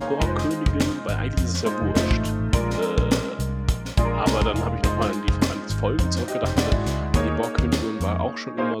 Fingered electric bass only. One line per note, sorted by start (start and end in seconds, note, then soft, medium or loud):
0.21 0.43 F1 medium
0.66 0.88 F1 medium
1.08 1.30 G#1 medium
1.37 1.59 F2 medium
1.82 1.91 F1 medium
1.95 2.07 F1 medium
2.11 2.21 A1 medium
2.24 2.35 G#1 medium
2.39 2.49 A1 medium
2.53 2.74 A#1 medium
2.98 3.19 A#1 medium
3.39 3.68 C2 medium
3.68 3.90 A#1 medium
3.98 4.19 A#1 medium
4.26 4.47 C2 medium
4.54 4.75 E1 medium
4.83 5.05 F1 medium
5.28 5.49 F1 medium
5.70 5.91 G#1 medium
5.99 6.20 F2 medium
6.43 6.53 F1 medium
6.56 6.67 E1 medium
6.72 6.82 G#1 medium
6.85 7.01 C#2 medium
7.01 7.11 D2 medium
7.14 7.35 D#2 medium
7.58 7.80 D#2 medium
8.00 8.22 F2 medium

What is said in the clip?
Borgkönigin, weil eigentlich ist es ja wurscht. Äh, aber dann habe ich nochmal an die ans Folgen zurückgedacht und ja, die Borgkönigin war auch schon immer